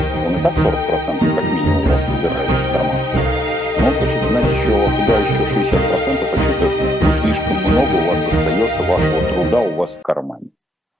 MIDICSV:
0, 0, Header, 1, 9, 480
1, 0, Start_track
1, 0, Tempo, 429799
1, 2076, Time_signature, 12, 3, 24, 8
1, 6393, Tempo, 436047
1, 11128, End_track
2, 0, Start_track
2, 0, Title_t, "Violin section"
2, 0, Program_c, 0, 48
2, 0, Note_on_c, 0, 79, 81
2, 603, Note_off_c, 0, 79, 0
2, 636, Note_on_c, 0, 79, 92
2, 1341, Note_off_c, 0, 79, 0
2, 1358, Note_on_c, 0, 82, 83
2, 2064, Note_off_c, 0, 82, 0
2, 2077, Note_on_c, 0, 79, 99
2, 3510, Note_on_c, 0, 77, 98
2, 3514, Note_off_c, 0, 79, 0
2, 4229, Note_on_c, 0, 75, 87
2, 4231, Note_off_c, 0, 77, 0
2, 4947, Note_on_c, 0, 79, 105
2, 4950, Note_off_c, 0, 75, 0
2, 6389, Note_on_c, 0, 77, 99
2, 6392, Note_off_c, 0, 79, 0
2, 7092, Note_off_c, 0, 77, 0
2, 7097, Note_on_c, 0, 75, 88
2, 7803, Note_off_c, 0, 75, 0
2, 7811, Note_on_c, 0, 79, 103
2, 9243, Note_on_c, 0, 77, 91
2, 9245, Note_off_c, 0, 79, 0
2, 9962, Note_on_c, 0, 75, 79
2, 9969, Note_off_c, 0, 77, 0
2, 10700, Note_off_c, 0, 75, 0
2, 11128, End_track
3, 0, Start_track
3, 0, Title_t, "Violin section"
3, 0, Program_c, 1, 48
3, 0, Note_on_c, 1, 67, 48
3, 0, Note_on_c, 1, 75, 46
3, 2030, Note_off_c, 1, 75, 0
3, 2032, Note_off_c, 1, 67, 0
3, 2075, Note_on_c, 1, 67, 63
3, 2076, Note_on_c, 1, 75, 61
3, 7778, Note_off_c, 1, 67, 0
3, 7779, Note_off_c, 1, 75, 0
3, 7824, Note_on_c, 1, 75, 70
3, 7828, Note_on_c, 1, 67, 67
3, 10662, Note_off_c, 1, 75, 0
3, 10664, Note_off_c, 1, 67, 0
3, 11128, End_track
4, 0, Start_track
4, 0, Title_t, "French horn section"
4, 0, Program_c, 2, 60
4, 0, Note_on_c, 2, 72, 68
4, 453, Note_off_c, 2, 72, 0
4, 642, Note_on_c, 2, 70, 66
4, 873, Note_off_c, 2, 70, 0
4, 884, Note_on_c, 2, 69, 61
4, 1118, Note_off_c, 2, 69, 0
4, 1121, Note_on_c, 2, 70, 61
4, 1358, Note_off_c, 2, 70, 0
4, 1358, Note_on_c, 2, 67, 82
4, 1592, Note_off_c, 2, 67, 0
4, 1600, Note_on_c, 2, 65, 67
4, 1838, Note_off_c, 2, 65, 0
4, 1846, Note_on_c, 2, 67, 69
4, 2077, Note_on_c, 2, 63, 63
4, 2081, Note_off_c, 2, 67, 0
4, 2316, Note_off_c, 2, 63, 0
4, 2318, Note_on_c, 2, 65, 63
4, 2550, Note_on_c, 2, 67, 68
4, 2551, Note_off_c, 2, 65, 0
4, 2792, Note_off_c, 2, 67, 0
4, 2797, Note_on_c, 2, 72, 66
4, 3515, Note_off_c, 2, 72, 0
4, 3519, Note_on_c, 2, 69, 78
4, 4955, Note_off_c, 2, 69, 0
4, 4957, Note_on_c, 2, 67, 66
4, 5195, Note_off_c, 2, 67, 0
4, 5198, Note_on_c, 2, 65, 68
4, 5434, Note_on_c, 2, 63, 71
4, 5435, Note_off_c, 2, 65, 0
4, 5668, Note_off_c, 2, 63, 0
4, 5670, Note_on_c, 2, 67, 70
4, 5895, Note_on_c, 2, 69, 67
4, 5911, Note_off_c, 2, 67, 0
4, 6129, Note_on_c, 2, 67, 76
4, 6139, Note_off_c, 2, 69, 0
4, 6363, Note_on_c, 2, 69, 74
4, 6382, Note_off_c, 2, 67, 0
4, 7092, Note_on_c, 2, 67, 84
4, 7093, Note_off_c, 2, 69, 0
4, 7806, Note_on_c, 2, 63, 69
4, 7815, Note_off_c, 2, 67, 0
4, 8524, Note_on_c, 2, 70, 75
4, 8528, Note_off_c, 2, 63, 0
4, 8758, Note_on_c, 2, 67, 60
4, 8768, Note_off_c, 2, 70, 0
4, 8994, Note_on_c, 2, 69, 70
4, 8999, Note_off_c, 2, 67, 0
4, 9237, Note_off_c, 2, 69, 0
4, 9241, Note_on_c, 2, 70, 67
4, 9778, Note_off_c, 2, 70, 0
4, 9965, Note_on_c, 2, 72, 79
4, 10687, Note_off_c, 2, 72, 0
4, 11128, End_track
5, 0, Start_track
5, 0, Title_t, "Viola section"
5, 0, Program_c, 3, 48
5, 0, Note_on_c, 3, 51, 71
5, 0, Note_on_c, 3, 63, 51
5, 144, Note_off_c, 3, 51, 0
5, 147, Note_on_c, 3, 55, 49
5, 236, Note_off_c, 3, 55, 0
5, 393, Note_on_c, 3, 58, 50
5, 482, Note_off_c, 3, 58, 0
5, 630, Note_on_c, 3, 51, 63
5, 855, Note_off_c, 3, 51, 0
5, 1348, Note_on_c, 3, 51, 72
5, 1575, Note_off_c, 3, 51, 0
5, 1600, Note_on_c, 3, 55, 54
5, 1689, Note_off_c, 3, 55, 0
5, 1839, Note_on_c, 3, 58, 56
5, 1928, Note_off_c, 3, 58, 0
5, 2031, Note_off_c, 3, 63, 0
5, 2073, Note_on_c, 3, 63, 63
5, 2074, Note_on_c, 3, 51, 75
5, 2298, Note_off_c, 3, 51, 0
5, 2320, Note_on_c, 3, 55, 44
5, 2409, Note_off_c, 3, 55, 0
5, 2555, Note_on_c, 3, 60, 45
5, 2644, Note_off_c, 3, 60, 0
5, 2782, Note_on_c, 3, 51, 83
5, 3011, Note_off_c, 3, 51, 0
5, 3034, Note_on_c, 3, 55, 53
5, 3124, Note_off_c, 3, 55, 0
5, 3267, Note_on_c, 3, 60, 48
5, 3357, Note_off_c, 3, 60, 0
5, 3520, Note_on_c, 3, 51, 73
5, 3740, Note_off_c, 3, 51, 0
5, 4222, Note_on_c, 3, 51, 86
5, 4450, Note_off_c, 3, 51, 0
5, 4466, Note_on_c, 3, 55, 68
5, 4555, Note_off_c, 3, 55, 0
5, 4708, Note_on_c, 3, 60, 68
5, 4798, Note_off_c, 3, 60, 0
5, 4953, Note_on_c, 3, 51, 81
5, 5176, Note_off_c, 3, 51, 0
5, 5179, Note_on_c, 3, 55, 53
5, 5269, Note_off_c, 3, 55, 0
5, 5427, Note_on_c, 3, 60, 52
5, 5516, Note_off_c, 3, 60, 0
5, 5663, Note_on_c, 3, 51, 76
5, 5890, Note_off_c, 3, 51, 0
5, 5915, Note_on_c, 3, 55, 58
5, 6004, Note_off_c, 3, 55, 0
5, 6153, Note_on_c, 3, 60, 57
5, 6242, Note_off_c, 3, 60, 0
5, 6401, Note_on_c, 3, 51, 69
5, 6619, Note_off_c, 3, 51, 0
5, 7106, Note_on_c, 3, 51, 83
5, 7329, Note_off_c, 3, 51, 0
5, 7345, Note_on_c, 3, 55, 64
5, 7433, Note_off_c, 3, 55, 0
5, 7592, Note_on_c, 3, 60, 69
5, 7680, Note_off_c, 3, 60, 0
5, 7777, Note_off_c, 3, 63, 0
5, 7823, Note_on_c, 3, 51, 86
5, 7824, Note_on_c, 3, 63, 61
5, 8045, Note_off_c, 3, 51, 0
5, 8066, Note_on_c, 3, 55, 55
5, 8154, Note_off_c, 3, 55, 0
5, 8305, Note_on_c, 3, 58, 56
5, 8393, Note_off_c, 3, 58, 0
5, 8529, Note_on_c, 3, 51, 79
5, 8754, Note_off_c, 3, 51, 0
5, 8778, Note_on_c, 3, 55, 46
5, 8866, Note_off_c, 3, 55, 0
5, 9009, Note_on_c, 3, 58, 55
5, 9097, Note_off_c, 3, 58, 0
5, 9255, Note_on_c, 3, 51, 64
5, 9476, Note_off_c, 3, 51, 0
5, 9984, Note_on_c, 3, 51, 75
5, 10205, Note_off_c, 3, 51, 0
5, 10222, Note_on_c, 3, 55, 57
5, 10310, Note_off_c, 3, 55, 0
5, 10467, Note_on_c, 3, 58, 56
5, 10555, Note_off_c, 3, 58, 0
5, 10662, Note_off_c, 3, 63, 0
5, 11128, End_track
6, 0, Start_track
6, 0, Title_t, "Cello section"
6, 0, Program_c, 4, 48
6, 153, Note_on_c, 4, 51, 48
6, 242, Note_off_c, 4, 51, 0
6, 395, Note_on_c, 4, 51, 53
6, 485, Note_off_c, 4, 51, 0
6, 637, Note_on_c, 4, 51, 71
6, 726, Note_off_c, 4, 51, 0
6, 1354, Note_on_c, 4, 51, 75
6, 1443, Note_off_c, 4, 51, 0
6, 1593, Note_on_c, 4, 51, 53
6, 1683, Note_off_c, 4, 51, 0
6, 1829, Note_on_c, 4, 51, 50
6, 1919, Note_off_c, 4, 51, 0
6, 2071, Note_on_c, 4, 48, 77
6, 2160, Note_off_c, 4, 48, 0
6, 2312, Note_on_c, 4, 48, 45
6, 2402, Note_off_c, 4, 48, 0
6, 2548, Note_on_c, 4, 48, 52
6, 2638, Note_off_c, 4, 48, 0
6, 2791, Note_on_c, 4, 48, 77
6, 2880, Note_off_c, 4, 48, 0
6, 3022, Note_on_c, 4, 48, 55
6, 3111, Note_off_c, 4, 48, 0
6, 3261, Note_on_c, 4, 48, 59
6, 3350, Note_off_c, 4, 48, 0
6, 3504, Note_on_c, 4, 48, 76
6, 3594, Note_off_c, 4, 48, 0
6, 4223, Note_on_c, 4, 48, 88
6, 4313, Note_off_c, 4, 48, 0
6, 4461, Note_on_c, 4, 48, 62
6, 4551, Note_off_c, 4, 48, 0
6, 4707, Note_on_c, 4, 48, 56
6, 4796, Note_off_c, 4, 48, 0
6, 4946, Note_on_c, 4, 48, 70
6, 5035, Note_off_c, 4, 48, 0
6, 5188, Note_on_c, 4, 48, 53
6, 5278, Note_off_c, 4, 48, 0
6, 5423, Note_on_c, 4, 48, 57
6, 5512, Note_off_c, 4, 48, 0
6, 5668, Note_on_c, 4, 48, 77
6, 5757, Note_off_c, 4, 48, 0
6, 5907, Note_on_c, 4, 48, 62
6, 5996, Note_off_c, 4, 48, 0
6, 6148, Note_on_c, 4, 48, 61
6, 6238, Note_off_c, 4, 48, 0
6, 6388, Note_on_c, 4, 48, 72
6, 6476, Note_off_c, 4, 48, 0
6, 7097, Note_on_c, 4, 48, 85
6, 7185, Note_off_c, 4, 48, 0
6, 7336, Note_on_c, 4, 48, 59
6, 7424, Note_off_c, 4, 48, 0
6, 7575, Note_on_c, 4, 48, 62
6, 7663, Note_off_c, 4, 48, 0
6, 7811, Note_on_c, 4, 51, 79
6, 7899, Note_off_c, 4, 51, 0
6, 8051, Note_on_c, 4, 51, 52
6, 8139, Note_off_c, 4, 51, 0
6, 8294, Note_on_c, 4, 51, 53
6, 8382, Note_off_c, 4, 51, 0
6, 8530, Note_on_c, 4, 51, 75
6, 8618, Note_off_c, 4, 51, 0
6, 8772, Note_on_c, 4, 51, 57
6, 8860, Note_off_c, 4, 51, 0
6, 9010, Note_on_c, 4, 51, 57
6, 9098, Note_off_c, 4, 51, 0
6, 9247, Note_on_c, 4, 51, 75
6, 9336, Note_off_c, 4, 51, 0
6, 9974, Note_on_c, 4, 51, 77
6, 10062, Note_off_c, 4, 51, 0
6, 10221, Note_on_c, 4, 51, 54
6, 10309, Note_off_c, 4, 51, 0
6, 10462, Note_on_c, 4, 51, 50
6, 10550, Note_off_c, 4, 51, 0
6, 11128, End_track
7, 0, Start_track
7, 0, Title_t, "Double bass section"
7, 0, Program_c, 5, 48
7, 153, Note_on_c, 5, 39, 46
7, 242, Note_off_c, 5, 39, 0
7, 398, Note_on_c, 5, 39, 49
7, 487, Note_off_c, 5, 39, 0
7, 633, Note_on_c, 5, 39, 69
7, 722, Note_off_c, 5, 39, 0
7, 1352, Note_on_c, 5, 39, 78
7, 1441, Note_off_c, 5, 39, 0
7, 1601, Note_on_c, 5, 39, 47
7, 1690, Note_off_c, 5, 39, 0
7, 1838, Note_on_c, 5, 39, 55
7, 1927, Note_off_c, 5, 39, 0
7, 2075, Note_on_c, 5, 36, 68
7, 2165, Note_off_c, 5, 36, 0
7, 2316, Note_on_c, 5, 36, 54
7, 2405, Note_off_c, 5, 36, 0
7, 2560, Note_on_c, 5, 36, 57
7, 2649, Note_off_c, 5, 36, 0
7, 2796, Note_on_c, 5, 36, 83
7, 2885, Note_off_c, 5, 36, 0
7, 3038, Note_on_c, 5, 36, 55
7, 3127, Note_off_c, 5, 36, 0
7, 3272, Note_on_c, 5, 36, 52
7, 3362, Note_off_c, 5, 36, 0
7, 3512, Note_on_c, 5, 36, 82
7, 3601, Note_off_c, 5, 36, 0
7, 4229, Note_on_c, 5, 36, 81
7, 4318, Note_off_c, 5, 36, 0
7, 4468, Note_on_c, 5, 36, 62
7, 4557, Note_off_c, 5, 36, 0
7, 4707, Note_on_c, 5, 36, 64
7, 4796, Note_off_c, 5, 36, 0
7, 4944, Note_on_c, 5, 36, 74
7, 5033, Note_off_c, 5, 36, 0
7, 5189, Note_on_c, 5, 36, 63
7, 5279, Note_off_c, 5, 36, 0
7, 5433, Note_on_c, 5, 36, 56
7, 5523, Note_off_c, 5, 36, 0
7, 5670, Note_on_c, 5, 36, 86
7, 5760, Note_off_c, 5, 36, 0
7, 5907, Note_on_c, 5, 36, 62
7, 5996, Note_off_c, 5, 36, 0
7, 6147, Note_on_c, 5, 36, 52
7, 6236, Note_off_c, 5, 36, 0
7, 6391, Note_on_c, 5, 36, 84
7, 6479, Note_off_c, 5, 36, 0
7, 7104, Note_on_c, 5, 36, 89
7, 7192, Note_off_c, 5, 36, 0
7, 7343, Note_on_c, 5, 36, 60
7, 7431, Note_off_c, 5, 36, 0
7, 7583, Note_on_c, 5, 36, 60
7, 7671, Note_off_c, 5, 36, 0
7, 7816, Note_on_c, 5, 39, 75
7, 7904, Note_off_c, 5, 39, 0
7, 8056, Note_on_c, 5, 39, 62
7, 8144, Note_off_c, 5, 39, 0
7, 8293, Note_on_c, 5, 39, 55
7, 8381, Note_off_c, 5, 39, 0
7, 8532, Note_on_c, 5, 39, 88
7, 8620, Note_off_c, 5, 39, 0
7, 8768, Note_on_c, 5, 39, 56
7, 8856, Note_off_c, 5, 39, 0
7, 9008, Note_on_c, 5, 39, 50
7, 9096, Note_off_c, 5, 39, 0
7, 9251, Note_on_c, 5, 39, 78
7, 9339, Note_off_c, 5, 39, 0
7, 9975, Note_on_c, 5, 39, 72
7, 10063, Note_off_c, 5, 39, 0
7, 10213, Note_on_c, 5, 39, 48
7, 10301, Note_off_c, 5, 39, 0
7, 10458, Note_on_c, 5, 39, 49
7, 10546, Note_off_c, 5, 39, 0
7, 11128, End_track
8, 0, Start_track
8, 0, Title_t, "Reverse cymbal"
8, 0, Program_c, 6, 119
8, 10709, Note_on_c, 6, 60, 57
8, 11128, Note_off_c, 6, 60, 0
8, 11128, End_track
9, 0, Start_track
9, 0, Title_t, "Taiko and cinematic ensemble drums"
9, 634, Note_on_c, 9, 41, 78
9, 746, Note_off_c, 9, 41, 0
9, 1356, Note_on_c, 9, 48, 76
9, 1468, Note_off_c, 9, 48, 0
9, 1595, Note_on_c, 9, 48, 82
9, 1707, Note_off_c, 9, 48, 0
9, 1835, Note_on_c, 9, 43, 88
9, 1947, Note_off_c, 9, 43, 0
9, 2077, Note_on_c, 9, 41, 93
9, 2189, Note_off_c, 9, 41, 0
9, 2787, Note_on_c, 9, 41, 80
9, 2898, Note_off_c, 9, 41, 0
9, 3514, Note_on_c, 9, 41, 70
9, 3625, Note_off_c, 9, 41, 0
9, 4231, Note_on_c, 9, 41, 75
9, 4343, Note_off_c, 9, 41, 0
9, 4951, Note_on_c, 9, 41, 95
9, 5062, Note_off_c, 9, 41, 0
9, 5669, Note_on_c, 9, 41, 78
9, 5781, Note_off_c, 9, 41, 0
9, 6389, Note_on_c, 9, 41, 82
9, 6499, Note_off_c, 9, 41, 0
9, 7104, Note_on_c, 9, 41, 74
9, 7214, Note_off_c, 9, 41, 0
9, 7819, Note_on_c, 9, 41, 103
9, 7929, Note_off_c, 9, 41, 0
9, 8534, Note_on_c, 9, 41, 82
9, 8644, Note_off_c, 9, 41, 0
9, 9248, Note_on_c, 9, 41, 72
9, 9358, Note_off_c, 9, 41, 0
9, 9729, Note_on_c, 9, 43, 53
9, 9839, Note_off_c, 9, 43, 0
9, 9970, Note_on_c, 9, 41, 80
9, 10080, Note_off_c, 9, 41, 0
9, 11128, End_track
0, 0, End_of_file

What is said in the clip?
Он и так 40% как минимум у вас отбирает из кармана. Но он хочет знать еще, а куда еще 60%, а что это вы слишком много у вас остается вашего труда у вас в кармане.